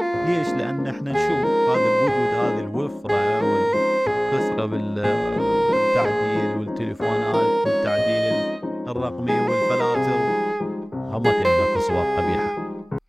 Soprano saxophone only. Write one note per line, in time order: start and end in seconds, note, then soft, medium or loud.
0.01 0.98 F4 medium
1.14 1.45 G#4 medium
1.44 1.76 A#4 medium
1.75 2.09 C5 loud
2.08 2.61 G#4 medium
3.09 3.43 G#4 medium
3.41 3.75 A#4 medium
3.73 4.09 C5 medium
4.07 4.59 G#4 medium
5.04 5.30 G#4 medium
5.30 5.41 G#4 medium
5.39 5.75 A#4 medium
5.73 6.07 C5 loud
6.05 6.56 G#4 medium
7.02 7.31 G#4 medium
7.34 7.63 A#4 medium
7.66 7.89 C#5 medium
7.87 8.64 D#5 medium
9.29 9.50 G#4 medium
9.48 9.82 C5 medium
9.81 9.96 A#4 medium
9.95 10.80 G#4 medium
11.25 11.44 G#4 medium
11.45 11.77 C5 loud
11.76 11.91 A#4 medium
11.90 12.76 G#4 medium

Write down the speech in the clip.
ليش؟ لأن إحنا نشوف هذا بوجود هذه الوفرة والكثره بالتعديل والتليفونات والتعديل الرقمي والفلاتر. همتين اكو صور قبيحة.